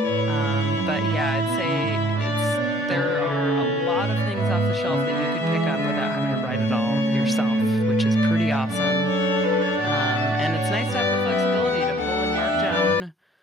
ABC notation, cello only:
X:1
M:12/8
L:1/16
Q:3/8=55
K:D
V:1 name="Cello" clef=bass
A,,2 ^G,,2 F,, G,, A,,2 B,, C, G,,2 A,,2 B,,2 C, D, C,2 B,,2 A,,2 | ^G,,2 B,, C, D,2 E,2 D,2 C, B,, A,, B,, C, C, B,,2 A,,6 | F,,6 A,,6 G,,2 F,,2 E,,2 D,,3 E,, F,, G,, |]